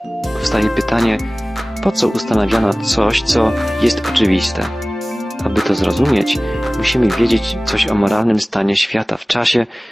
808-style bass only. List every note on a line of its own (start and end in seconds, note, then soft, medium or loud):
0.24 0.42 A1 loud
0.43 1.16 A1 loud
1.19 1.69 A1 loud
1.68 1.78 C2 loud
1.76 1.86 A1 loud
2.34 2.65 A1 loud
2.63 2.90 A2 loud
2.91 3.22 A1 loud
3.20 3.29 G1 loud
3.29 3.48 D2 loud
3.48 4.22 D2 loud
4.25 4.90 D2 loud
5.39 5.58 D2 loud
5.78 5.96 D2 loud
5.97 6.15 D2 loud
6.35 6.54 A1 loud
6.54 7.28 A1 loud
7.31 7.81 A1 loud
7.79 7.90 C2 loud
7.88 7.98 A1 loud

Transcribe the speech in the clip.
Powstaje pytanie, po co ustanawiano coś, co jest oczywiste? Aby to zrozumieć, musimy wiedzieć coś o moralnym stanie świata w czasie,